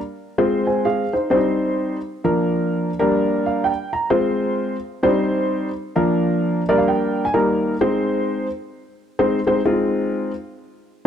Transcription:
0.38 1.03 G#3 medium
0.38 1.03 C4 medium
0.38 0.66 F4 medium
0.38 0.65 C5 medium
0.67 0.84 C5 soft
0.67 0.84 G#5 medium
0.85 1.12 G#4 medium
0.85 1.12 F5 medium
1.13 1.35 D#4 soft
1.13 1.30 C5 medium
1.30 1.96 G3 medium
1.30 1.96 C4 medium
1.30 1.38 D4 medium
1.30 1.96 C5 medium
1.36 1.99 D#4 medium
2.24 2.89 F3 medium
2.24 2.89 A#3 medium
2.24 2.89 D4 medium
2.24 2.89 A#4 medium
2.99 3.70 G3 medium
2.99 3.69 A#3 medium
2.99 3.69 D4 medium
2.99 3.69 A#4 medium
3.46 3.63 F5 medium
3.64 3.90 G5 medium
3.93 4.09 A#5 medium
4.10 4.75 G#3 medium
4.10 4.75 C4 medium
4.10 4.75 F4 medium
4.10 4.75 C5 medium
5.03 5.68 G3 medium
5.03 5.68 C4 medium
5.03 5.10 D4 medium
5.03 5.68 C5 medium
5.08 5.71 D#4 medium
5.96 6.61 F3 medium
5.96 6.61 A#3 medium
5.96 6.61 D4 medium
5.96 6.61 A#4 medium
6.69 7.23 G3 medium
6.69 7.23 A#3 medium
6.69 7.23 D4 medium
6.69 7.23 A#4 medium
6.69 6.78 D5 medium
6.78 6.87 F5 medium
6.88 7.23 G5 medium
7.25 7.34 G#5 medium
7.34 7.73 G3 medium
7.34 7.74 A#3 medium
7.34 7.73 D#4 medium
7.34 7.73 A#4 medium
7.34 7.78 A#5 medium
7.81 8.46 G#3 medium
7.81 8.46 C4 medium
7.81 8.46 D#4 medium
7.81 8.46 C5 medium
9.19 9.38 G#3 medium
9.19 9.38 C4 medium
9.19 9.38 D#4 medium
9.19 9.38 C5 medium
9.47 9.60 G#3 medium
9.47 9.60 C4 medium
9.47 9.60 D#4 medium
9.47 9.60 C5 medium
9.65 10.31 G#3 medium
9.65 10.31 C4 medium
9.65 10.31 D#4 medium
9.65 10.31 F4 medium

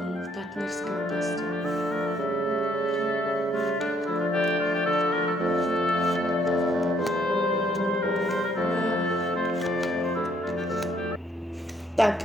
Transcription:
0.00 0.25 F2 soft
0.00 0.27 A3 soft
0.00 0.25 F4 medium
0.00 0.13 F5 medium
0.00 0.28 F5 medium
0.15 0.29 G5 soft
0.28 0.55 A5 soft
0.56 1.04 D3 medium
0.56 0.85 D4 medium
0.83 1.36 F3 soft
0.83 1.36 A3 soft
0.83 0.99 E4 medium
0.83 1.36 D5 soft
0.98 1.10 F4 medium
1.10 1.58 D3 medium
1.10 1.37 G4 medium
1.37 1.90 F3 soft
1.37 1.90 A3 soft
1.37 1.54 F4 medium
1.37 1.91 D5 soft
1.52 1.67 G4 medium
1.64 2.12 D3 medium
1.64 1.93 A4 medium
1.91 2.18 F3 soft
1.91 2.18 A3 medium
1.91 2.08 A#4 medium
1.91 2.18 D5 soft
2.07 2.19 A4 medium
2.18 2.66 C#3 medium
2.18 2.45 G3 soft
2.18 2.45 A3 soft
2.18 3.36 A4 medium
2.18 2.44 E5 soft
2.45 2.98 G3 soft
2.45 2.98 A3 medium
2.45 2.98 E5 medium
2.73 3.20 C#3 medium
2.98 3.52 G3 soft
2.98 3.52 A3 medium
2.98 3.51 E5 medium
3.26 3.74 C#3 medium
3.53 3.79 G3 soft
3.53 3.79 A3 medium
3.53 3.80 F4 medium
3.53 3.79 E5 medium
3.80 4.27 D3 medium
3.80 3.92 D4 medium
4.06 4.59 F3 medium
4.06 4.59 A3 medium
4.06 4.20 E4 medium
4.06 4.59 D5 medium
4.20 4.26 F4 medium
4.32 4.80 D3 medium
4.32 4.59 G4 loud
4.59 5.12 F3 medium
4.59 5.12 A3 medium
4.59 4.73 F4 medium
4.59 5.12 D5 medium
4.75 4.85 G4 medium
4.86 5.34 D3 medium
4.86 5.14 A4 loud
5.12 5.39 F3 medium
5.12 5.39 A3 medium
5.12 5.26 A#4 loud
5.12 5.39 D5 medium
5.27 5.33 A4 medium
5.39 5.87 F2 medium
5.39 5.66 F3 medium
5.39 5.65 A3 medium
5.39 6.69 A4 loud
5.39 5.66 D5 medium
5.66 6.18 F3 medium
5.66 6.18 A3 medium
5.66 6.19 D5 medium
5.93 6.40 F2 medium
6.19 6.71 F3 medium
6.19 6.71 A3 medium
6.19 6.71 D5 medium
6.46 6.92 F2 medium
6.72 6.98 F3 soft
6.72 6.98 A3 medium
6.72 6.98 D5 medium
6.98 7.45 E2 medium
6.98 7.73 C5 loud
7.25 7.76 G3 medium
7.25 7.77 C5 medium
7.51 7.98 E2 medium
7.76 8.29 G3 medium
7.76 8.04 C5 medium
7.76 8.30 C5 medium
8.03 8.43 E2 medium
8.03 8.31 A#4 loud
8.29 8.56 G3 medium
8.29 8.57 G3 medium
8.29 8.43 C5 loud
8.29 8.57 C5 medium
8.44 8.50 A#4 medium
8.56 9.04 F2 medium
8.56 8.83 F3 medium
8.56 8.83 A3 medium
8.56 9.35 A4 loud
8.56 8.83 C5 medium
8.83 9.35 F3 medium
8.83 9.35 A3 medium
8.83 9.36 C5 medium
9.10 9.57 F2 medium
9.36 9.88 F3 medium
9.36 9.89 A3 medium
9.36 9.48 C5 medium
9.36 9.89 C5 medium
9.62 10.10 F2 medium
9.62 10.02 D5 medium
9.89 10.16 F3 soft
9.89 10.16 A3 medium
9.89 10.16 C5 medium
10.04 10.15 C5 medium
10.15 10.63 D2 medium
10.15 10.28 E4 medium
10.43 10.95 F3 medium
10.43 10.96 A3 medium
10.43 10.49 F4 medium
10.43 10.95 D5 medium
10.57 10.63 G4 medium
10.70 11.16 D2 medium
10.70 10.82 A4 medium
10.96 11.16 F3 soft
10.96 11.16 A3 soft
10.96 11.14 G4 medium
10.96 11.16 D5 soft
11.12 11.16 A4 medium

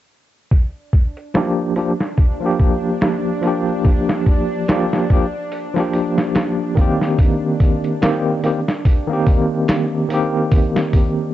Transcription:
0.51 11.34 D4 medium
0.51 kick loud
0.51 open hi-hat medium
0.93 kick medium
0.93 open hi-hat medium
1.17 closed hi-hat soft
1.34 1.72 F3 medium
1.34 1.73 A#3 medium
1.34 1.73 D4 medium
1.34 1.73 G4 medium
1.34 snare loud
1.34 open hi-hat medium
1.76 1.91 F3 medium
1.76 1.92 A#3 medium
1.76 1.92 D4 medium
1.76 1.93 G4 medium
1.76 open hi-hat medium
2.00 snare soft
2.18 kick loud
2.18 open hi-hat medium
2.40 3.38 F3 medium
2.40 3.39 A#3 medium
2.40 3.40 D4 medium
2.46 3.41 G4 medium
2.59 kick medium
2.59 open hi-hat medium
3.01 snare loud
3.01 open hi-hat medium
3.42 4.63 F3 medium
3.42 4.64 A#3 medium
3.42 4.65 D4 medium
3.42 open hi-hat medium
3.47 4.66 G4 medium
3.85 kick medium
3.85 open hi-hat medium
4.09 snare medium
4.26 kick medium
4.26 open hi-hat medium
4.68 5.06 F3 medium
4.68 5.06 A#3 medium
4.68 5.07 D4 medium
4.68 5.07 G4 medium
4.68 snare loud
4.68 open hi-hat medium
4.93 snare soft
5.10 5.25 F3 medium
5.10 5.25 A#3 medium
5.10 5.26 D4 medium
5.10 5.26 G4 medium
5.10 kick medium
5.10 open hi-hat medium
5.52 open hi-hat medium
5.74 6.72 F3 medium
5.74 6.73 A#3 medium
5.74 6.74 D4 medium
5.74 snare soft
5.80 6.75 G4 medium
5.93 open hi-hat medium
6.18 snare soft
6.35 snare loud
6.35 open hi-hat medium
6.75 7.97 D#3 medium
6.75 7.98 A#3 medium
6.75 7.99 C4 medium
6.75 kick medium
6.75 open hi-hat medium
6.81 8.00 G4 medium
7.01 snare soft
7.19 kick loud
7.19 open hi-hat medium
7.60 kick medium
7.60 open hi-hat medium
7.84 closed hi-hat soft
8.01 8.39 D#3 medium
8.01 8.40 A#3 medium
8.01 8.40 C4 medium
8.01 8.40 G4 medium
8.01 snare loud
8.01 open hi-hat medium
8.43 8.58 D#3 medium
8.43 8.59 A#3 medium
8.43 8.59 C4 medium
8.43 8.60 G4 medium
8.43 open hi-hat medium
8.68 snare soft
8.85 kick medium
8.85 open hi-hat medium
9.07 10.05 D#3 medium
9.07 10.06 A#3 medium
9.07 10.07 C4 medium
9.13 10.08 G4 medium
9.27 kick medium
9.27 open hi-hat medium
9.68 snare loud
9.68 open hi-hat medium
10.08 11.30 D#3 medium
10.08 11.31 A#3 medium
10.08 11.32 C4 medium
10.08 open hi-hat medium
10.14 11.33 G4 medium
10.52 kick loud
10.52 open hi-hat medium
10.76 snare medium
10.93 kick medium
10.93 open hi-hat medium

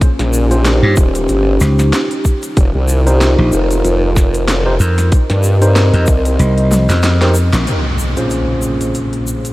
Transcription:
0.00 2.53 C#4 medium
0.00 2.54 D#4 medium
0.00 2.54 G4 medium
0.00 kick loud
0.00 closed hi-hat medium
0.00 shaker soft
0.19 0.80 A#1 loud
0.19 snare soft
0.19 closed hi-hat soft
0.33 shaker medium
0.51 2.06 C#4 medium
0.51 2.06 F4 medium
0.51 2.06 G4 medium
0.51 2.06 C5 medium
0.51 closed hi-hat soft
0.51 shaker soft
0.65 snare loud
0.65 snare soft
0.65 closed hi-hat medium
0.65 shaker soft
0.83 0.95 G2 loud
0.97 1.27 D#1 loud
0.97 kick loud
0.97 shaker medium
1.15 closed hi-hat medium
1.15 shaker medium
1.28 1.59 G1 loud
1.28 closed hi-hat medium
1.28 shaker soft
1.61 1.91 C#2 loud
1.61 snare soft
1.61 shaker medium
1.79 snare medium
1.79 closed hi-hat soft
1.79 shaker medium
1.93 snare loud
1.93 closed hi-hat medium
1.93 shaker soft
2.11 closed hi-hat soft
2.25 kick medium
2.25 shaker medium
2.43 closed hi-hat soft
2.43 shaker medium
2.57 2.72 F1 loud
2.57 5.10 D#4 medium
2.57 5.10 F4 medium
2.57 7.63 A#4 medium
2.57 kick loud
2.57 closed hi-hat medium
2.57 shaker soft
2.75 3.35 C2 loud
2.88 shaker medium
3.07 4.62 D#4 medium
3.07 4.62 G4 medium
3.07 4.62 A#4 medium
3.07 4.62 C5 medium
3.07 closed hi-hat soft
3.07 shaker medium
3.21 snare loud
3.21 closed hi-hat medium
3.21 shaker soft
3.38 3.50 A#1 loud
3.52 3.82 F1 loud
3.52 shaker medium
3.71 closed hi-hat medium
3.71 shaker medium
3.84 4.78 F1 loud
3.84 closed hi-hat medium
3.84 shaker soft
4.16 kick loud
4.16 snare medium
4.16 shaker loud
4.34 closed hi-hat medium
4.34 shaker soft
4.48 snare loud
4.48 closed hi-hat medium
4.48 shaker soft
4.66 4.74 D#4 medium
4.66 4.74 G4 medium
4.66 4.74 A#4 medium
4.66 4.74 C5 medium
4.80 5.10 F2 loud
4.80 shaker medium
4.98 snare soft
4.98 closed hi-hat medium
4.98 shaker soft
5.12 7.65 C4 medium
5.12 7.65 D#5 medium
5.12 kick loud
5.12 closed hi-hat medium
5.12 shaker soft
5.30 5.91 G2 medium
5.30 snare soft
5.30 closed hi-hat soft
5.43 shaker medium
5.62 7.17 D#4 medium
5.62 7.17 G4 medium
5.62 7.17 A#4 medium
5.62 7.17 C5 medium
5.62 closed hi-hat medium
5.62 shaker medium
5.76 snare loud
5.76 snare soft
5.76 closed hi-hat medium
5.76 shaker soft
5.93 6.05 F2 loud
5.93 closed hi-hat soft
6.07 6.37 C2 loud
6.07 kick loud
6.07 shaker medium
6.25 closed hi-hat medium
6.25 shaker soft
6.39 6.86 C2 loud
6.39 closed hi-hat medium
6.39 shaker soft
6.58 closed hi-hat soft
6.71 snare soft
6.71 high tom medium
6.71 shaker loud
6.89 7.50 F2 medium
6.89 snare medium
6.89 closed hi-hat medium
6.89 shaker soft
7.03 snare loud
7.03 closed hi-hat medium
7.03 shaker soft
7.21 7.34 D#4 medium
7.21 7.34 G4 medium
7.21 7.34 A#4 medium
7.21 7.34 C5 medium
7.21 snare medium
7.21 closed hi-hat soft
7.34 shaker medium
7.53 7.65 A#1 medium
7.53 snare medium
7.53 closed hi-hat medium
7.53 shaker medium
7.66 9.52 A#3 medium
7.66 9.52 C#4 medium
7.66 9.52 G#4 medium
7.66 closed hi-hat medium
7.66 impact medium
7.66 shaker soft
7.99 shaker medium
8.17 9.52 A#2 medium
8.17 9.52 C#4 medium
8.17 9.52 F4 medium
8.17 9.52 G#4 medium
8.17 9.52 C5 medium
8.17 closed hi-hat soft
8.17 shaker soft
8.30 closed hi-hat medium
8.30 shaker soft
8.62 shaker medium
8.81 closed hi-hat soft
8.81 shaker soft
8.94 closed hi-hat medium
8.94 shaker soft
9.13 closed hi-hat soft
9.27 shaker medium
9.45 closed hi-hat medium
9.45 shaker soft

